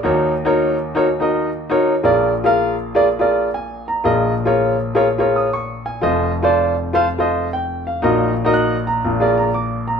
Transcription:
0.03 2.00 D#2 medium
0.03 2.00 D#3 medium
0.03 0.31 D#4 medium
0.03 0.32 F#4 medium
0.03 0.32 A#4 medium
0.03 0.32 C#5 medium
0.45 0.75 D#4 medium
0.45 0.75 F#4 medium
0.45 0.75 A#4 medium
0.45 0.75 C#5 medium
0.95 1.06 D#4 medium
0.95 1.06 F#4 medium
0.95 1.06 A#4 medium
0.95 1.07 C#5 medium
1.20 1.47 D#4 medium
1.20 1.48 F#4 medium
1.20 1.48 A#4 medium
1.20 1.48 D#5 medium
1.70 1.92 D#4 medium
1.70 1.93 F#4 medium
1.70 1.93 A#4 medium
1.70 1.93 C#5 medium
2.03 4.00 A#1 medium
2.03 4.00 A#2 medium
2.03 2.31 F4 medium
2.03 2.32 G#4 medium
2.03 2.32 A#4 medium
2.03 2.32 D5 medium
2.44 2.74 F4 medium
2.44 2.74 G#4 medium
2.44 2.75 A#4 medium
2.44 2.75 F5 medium
2.95 3.06 F4 medium
2.95 3.06 G#4 medium
2.95 3.06 A#4 medium
2.95 3.07 D5 medium
3.19 3.47 F4 medium
3.19 3.47 G#4 medium
3.19 3.48 A#4 medium
3.19 3.48 D5 medium
3.54 3.85 G#5 medium
3.88 4.35 A#5 medium
4.04 6.00 A#1 medium
4.04 6.00 A#2 medium
4.04 4.32 F4 medium
4.04 4.32 G#4 medium
4.04 4.32 A#4 medium
4.04 4.32 D#5 medium
4.45 4.75 F4 medium
4.45 4.75 G#4 medium
4.45 4.75 A#4 medium
4.45 4.75 C#5 medium
4.95 5.06 F4 medium
4.95 5.06 G#4 medium
4.95 5.06 A#4 medium
4.95 5.07 C#5 medium
5.18 5.47 F4 medium
5.18 5.47 G#4 medium
5.18 5.47 A#4 medium
5.18 5.47 C#5 medium
5.36 5.53 D#6 medium
5.53 5.85 C#6 medium
5.86 6.34 G#5 medium
6.01 7.99 F1 medium
6.01 7.99 F2 medium
6.01 6.30 F4 medium
6.01 6.31 A4 medium
6.01 6.31 C5 medium
6.01 6.31 D#5 medium
6.43 6.73 F4 medium
6.43 6.74 A4 medium
6.43 6.74 C5 medium
6.43 6.74 D5 medium
6.93 7.05 F4 medium
6.93 7.05 A4 medium
6.93 7.06 C5 medium
6.93 7.06 F5 loud
7.18 7.47 F4 medium
7.18 7.47 A4 medium
7.18 7.47 C5 medium
7.18 7.48 D#5 medium
7.53 7.85 G5 medium
7.87 8.34 F5 medium
8.02 9.00 A#1 medium
8.02 9.00 A#2 medium
8.02 8.31 D#4 medium
8.02 8.31 F#4 medium
8.02 8.32 A#4 medium
8.02 8.32 D#5 medium
8.45 8.75 D#4 medium
8.45 8.75 F#4 medium
8.45 8.75 A#4 medium
8.45 8.75 D#5 medium
8.54 8.85 F#6 medium
8.87 9.35 A#5 medium
9.05 10.00 A#1 medium
9.05 10.00 A#2 medium
9.20 9.48 F4 medium
9.20 9.48 G#4 medium
9.20 9.48 A#4 medium
9.20 9.49 D5 medium
9.38 9.54 A#5 medium
9.54 9.85 D6 medium
9.88 10.00 A#5 medium

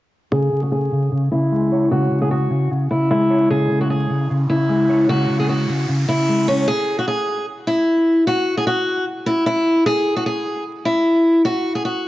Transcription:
0.32 0.51 C#3 medium
0.32 0.61 G#4 loud
0.52 0.91 C#3 medium
0.63 0.71 F#4 medium
0.72 1.09 G#4 medium
0.92 1.11 C#3 medium
1.12 1.30 C#3 medium
1.31 1.90 C#3 medium
1.31 1.88 E4 medium
1.52 2.51 G#3 medium
1.72 2.71 C#5 medium
1.91 2.10 C#3 medium
1.91 2.20 F#4 medium
2.11 2.49 C#3 medium
2.22 2.30 G#4 medium
2.31 2.68 F#4 medium
2.50 2.70 C#3 medium
2.71 2.90 C#3 medium
2.91 3.49 C#3 medium
2.91 3.08 E4 medium
3.10 4.10 G#3 medium
3.10 3.48 E4 medium
3.30 4.30 C#5 medium
3.50 3.69 C#3 loud
3.50 3.79 G#4 loud
3.50 riser medium
3.70 4.08 C#3 medium
3.81 3.89 F#4 medium
3.90 4.27 G#4 medium
4.10 4.29 C#3 medium
4.30 4.48 C#3 medium
4.49 5.08 C#3 medium
4.49 5.06 E4 medium
4.69 5.69 G#3 medium
4.90 5.89 C#5 medium
5.09 5.28 C#3 medium
5.09 5.38 F#4 loud
5.29 5.67 C#3 medium
5.39 5.48 G#4 medium
5.49 5.86 F#4 medium
5.69 5.87 C#3 medium
5.89 6.07 C#3 medium
6.08 6.68 C#3 medium
6.08 6.46 E4 medium
6.29 6.68 G#3 medium
6.48 6.66 C#4 medium
6.48 6.68 C#5 medium
6.68 6.96 G#4 loud
6.99 7.07 F#4 medium
7.08 7.45 G#4 medium
7.67 8.23 E4 medium
8.27 8.56 F#4 medium
8.57 8.66 G#4 medium
8.67 9.04 F#4 medium
9.26 9.44 E4 medium
9.46 9.84 E4 medium
9.86 10.15 G#4 loud
10.16 10.25 F#4 medium
10.26 10.63 G#4 medium
10.85 11.41 E4 medium
11.45 11.73 F#4 loud
11.75 11.84 G#4 medium
11.85 12.07 F#4 medium

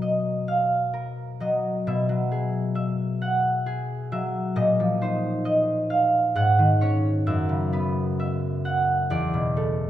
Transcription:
0.00 1.86 B2 medium
0.00 1.39 F#3 medium
0.00 0.92 A#4 medium
0.00 1.39 D#5 medium
0.48 1.26 F5 medium
0.94 1.89 A#4 medium
1.40 2.08 F#3 medium
1.40 1.90 D#5 medium
1.87 4.61 B2 medium
1.87 2.74 E5 medium
2.09 4.11 F#3 medium
2.32 3.65 G#4 medium
2.75 4.11 E5 medium
3.22 3.98 F#5 medium
3.66 7.56 G#4 medium
4.12 4.61 F#3 medium
4.12 4.61 E5 medium
4.56 6.39 A#2 medium
4.56 5.44 D#5 medium
4.80 6.40 F3 medium
5.01 7.30 D#4 medium
5.01 6.39 C5 medium
5.45 7.30 D#5 medium
5.90 6.67 F5 medium
6.35 7.30 G#2 medium
6.35 8.64 F#5 medium
6.59 7.31 D#3 medium
6.81 9.14 C#4 medium
6.81 9.13 C#5 medium
7.27 9.13 F#2 medium
7.27 8.18 E5 medium
7.49 9.13 C#3 medium
7.72 9.89 B3 medium
7.72 9.89 B4 medium
8.20 9.89 E5 medium
8.65 9.42 F#5 medium
9.10 9.89 E2 medium
9.10 9.89 D5 medium
9.34 9.89 B2 medium
9.56 9.89 A3 medium
9.56 9.89 A4 medium

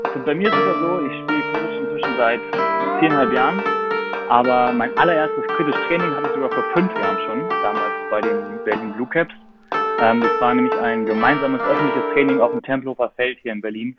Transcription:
0.00 0.86 A#4 medium
0.05 0.54 G3 medium
0.45 1.94 E5 medium
0.51 3.60 D3 medium
0.51 1.54 A#3 medium
0.51 2.12 D5 medium
1.28 2.04 A#4 medium
1.54 2.03 A3 medium
2.03 2.52 G3 medium
2.03 3.16 A#4 medium
2.53 5.73 G3 soft
2.53 3.58 A#3 medium
2.58 2.83 E4 medium
2.80 4.94 D4 soft
2.80 2.95 F4 medium
2.95 3.06 F#4 medium
3.06 4.62 G4 medium
3.06 3.42 A4 medium
3.36 3.71 A#4 medium
3.59 4.13 A3 medium
3.65 3.97 A4 medium
3.91 4.44 A#4 medium
4.13 4.67 G3 medium
4.44 5.03 A#4 medium
4.67 5.72 A3 medium
4.97 5.81 A4 medium
5.49 6.51 G4 medium
5.72 6.24 G3 medium
5.72 6.05 A#4 medium
5.99 7.01 A4 medium
6.24 6.76 A#3 medium
6.51 6.78 G4 medium
6.76 7.76 A3 medium
6.76 7.50 E4 medium
6.95 7.09 A#4 soft
7.03 8.93 A4 medium
7.50 7.75 G4 medium
7.75 8.22 G3 medium
7.75 9.79 G4 medium
8.23 8.71 A#3 medium
8.72 9.71 A3 medium
9.72 10.21 G3 medium
9.72 10.04 A4 medium
9.98 10.30 A#4 medium
10.21 10.71 A#3 medium
10.21 11.31 A4 medium
10.72 11.75 A3 medium
11.07 11.31 A5 soft
11.07 11.80 A#5 soft
11.14 12.60 E5 soft
11.14 12.49 G5 soft
11.20 12.60 D5 soft
11.25 11.78 A#4 medium
11.59 11.80 A#3 soft
11.59 12.60 D4 soft
11.66 12.60 E4 soft
11.66 12.60 G4 soft
11.74 12.28 G3 soft
11.74 12.60 A4 soft
11.79 12.60 A#4 medium
12.28 12.60 A#3 soft

